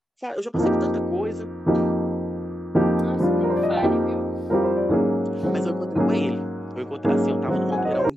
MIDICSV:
0, 0, Header, 1, 2, 480
1, 0, Start_track
1, 0, Tempo, 268697
1, 1065, Time_signature, 4, 2, 24, 8
1, 14463, End_track
2, 0, Start_track
2, 0, Title_t, "Upright piano"
2, 0, Program_c, 0, 0
2, 965, Note_on_c, 0, 41, 41
2, 1025, Note_on_c, 0, 53, 42
2, 1072, Note_on_c, 0, 58, 42
2, 1118, Note_on_c, 0, 63, 41
2, 1174, Note_on_c, 0, 67, 50
2, 2935, Note_off_c, 0, 41, 0
2, 2958, Note_off_c, 0, 53, 0
2, 2966, Note_off_c, 0, 63, 0
2, 2967, Note_off_c, 0, 58, 0
2, 2970, Note_on_c, 0, 41, 45
2, 2971, Note_off_c, 0, 67, 0
2, 2985, Note_on_c, 0, 53, 35
2, 2992, Note_on_c, 0, 63, 36
2, 2994, Note_on_c, 0, 58, 40
2, 2998, Note_on_c, 0, 67, 48
2, 4881, Note_off_c, 0, 41, 0
2, 4886, Note_off_c, 0, 53, 0
2, 4887, Note_off_c, 0, 58, 0
2, 4894, Note_off_c, 0, 63, 0
2, 4903, Note_off_c, 0, 67, 0
2, 4908, Note_on_c, 0, 41, 46
2, 4912, Note_on_c, 0, 53, 44
2, 4914, Note_on_c, 0, 58, 43
2, 4921, Note_on_c, 0, 63, 45
2, 4930, Note_on_c, 0, 67, 57
2, 5673, Note_off_c, 0, 53, 0
2, 5700, Note_on_c, 0, 53, 41
2, 5725, Note_on_c, 0, 55, 36
2, 5744, Note_on_c, 0, 62, 36
2, 5764, Note_on_c, 0, 65, 43
2, 6129, Note_on_c, 0, 70, 43
2, 6245, Note_on_c, 0, 72, 39
2, 6274, Note_off_c, 0, 70, 0
2, 6368, Note_on_c, 0, 74, 45
2, 6403, Note_off_c, 0, 72, 0
2, 6487, Note_on_c, 0, 75, 48
2, 6558, Note_off_c, 0, 74, 0
2, 6633, Note_on_c, 0, 77, 38
2, 6667, Note_off_c, 0, 75, 0
2, 6737, Note_on_c, 0, 79, 55
2, 6767, Note_off_c, 0, 77, 0
2, 6809, Note_off_c, 0, 53, 0
2, 6810, Note_off_c, 0, 41, 0
2, 6814, Note_off_c, 0, 58, 0
2, 6831, Note_off_c, 0, 63, 0
2, 6833, Note_off_c, 0, 67, 0
2, 6835, Note_off_c, 0, 55, 0
2, 6836, Note_on_c, 0, 53, 40
2, 6837, Note_on_c, 0, 41, 41
2, 6840, Note_on_c, 0, 58, 40
2, 6844, Note_off_c, 0, 62, 0
2, 6854, Note_off_c, 0, 65, 0
2, 6858, Note_on_c, 0, 63, 37
2, 6860, Note_on_c, 0, 67, 49
2, 6889, Note_off_c, 0, 79, 0
2, 8039, Note_on_c, 0, 70, 41
2, 8055, Note_on_c, 0, 55, 40
2, 8075, Note_on_c, 0, 60, 39
2, 8085, Note_off_c, 0, 67, 0
2, 8089, Note_on_c, 0, 65, 35
2, 8112, Note_on_c, 0, 67, 44
2, 8279, Note_on_c, 0, 72, 41
2, 8367, Note_off_c, 0, 70, 0
2, 8515, Note_on_c, 0, 74, 38
2, 8630, Note_off_c, 0, 72, 0
2, 8728, Note_on_c, 0, 44, 45
2, 8736, Note_off_c, 0, 55, 0
2, 8746, Note_off_c, 0, 58, 0
2, 8746, Note_off_c, 0, 60, 0
2, 8750, Note_on_c, 0, 54, 40
2, 8751, Note_off_c, 0, 41, 0
2, 8751, Note_off_c, 0, 53, 0
2, 8752, Note_off_c, 0, 65, 0
2, 8762, Note_off_c, 0, 63, 0
2, 8764, Note_off_c, 0, 67, 0
2, 8772, Note_on_c, 0, 58, 41
2, 8793, Note_on_c, 0, 61, 43
2, 8817, Note_on_c, 0, 68, 51
2, 8845, Note_off_c, 0, 74, 0
2, 9673, Note_off_c, 0, 54, 0
2, 9700, Note_on_c, 0, 54, 36
2, 9721, Note_on_c, 0, 56, 31
2, 9738, Note_on_c, 0, 60, 30
2, 9758, Note_on_c, 0, 66, 36
2, 10604, Note_off_c, 0, 44, 0
2, 10620, Note_off_c, 0, 54, 0
2, 10631, Note_on_c, 0, 44, 48
2, 10646, Note_off_c, 0, 58, 0
2, 10647, Note_on_c, 0, 54, 47
2, 10668, Note_off_c, 0, 61, 0
2, 10672, Note_on_c, 0, 58, 47
2, 10673, Note_off_c, 0, 56, 0
2, 10682, Note_off_c, 0, 60, 0
2, 10692, Note_off_c, 0, 66, 0
2, 10695, Note_off_c, 0, 68, 0
2, 10695, Note_on_c, 0, 61, 42
2, 10722, Note_on_c, 0, 68, 54
2, 12551, Note_off_c, 0, 44, 0
2, 12555, Note_off_c, 0, 54, 0
2, 12564, Note_off_c, 0, 58, 0
2, 12566, Note_off_c, 0, 61, 0
2, 12572, Note_off_c, 0, 68, 0
2, 12578, Note_on_c, 0, 44, 50
2, 12582, Note_on_c, 0, 54, 39
2, 12591, Note_on_c, 0, 58, 44
2, 12593, Note_on_c, 0, 61, 44
2, 12599, Note_on_c, 0, 68, 54
2, 13333, Note_off_c, 0, 54, 0
2, 13360, Note_on_c, 0, 54, 39
2, 13380, Note_on_c, 0, 56, 33
2, 13394, Note_on_c, 0, 60, 36
2, 13419, Note_on_c, 0, 66, 44
2, 13795, Note_on_c, 0, 80, 39
2, 13894, Note_on_c, 0, 78, 40
2, 13946, Note_off_c, 0, 80, 0
2, 14022, Note_on_c, 0, 75, 46
2, 14066, Note_off_c, 0, 78, 0
2, 14153, Note_on_c, 0, 73, 47
2, 14225, Note_off_c, 0, 75, 0
2, 14271, Note_on_c, 0, 72, 47
2, 14339, Note_off_c, 0, 73, 0
2, 14367, Note_on_c, 0, 70, 55
2, 14375, Note_off_c, 0, 44, 0
2, 14402, Note_on_c, 0, 44, 50
2, 14419, Note_off_c, 0, 54, 0
2, 14424, Note_off_c, 0, 72, 0
2, 14463, Note_off_c, 0, 44, 0
2, 14463, Note_off_c, 0, 56, 0
2, 14463, Note_off_c, 0, 58, 0
2, 14463, Note_off_c, 0, 60, 0
2, 14463, Note_off_c, 0, 61, 0
2, 14463, Note_off_c, 0, 66, 0
2, 14463, Note_off_c, 0, 68, 0
2, 14463, Note_off_c, 0, 70, 0
2, 14463, End_track
0, 0, End_of_file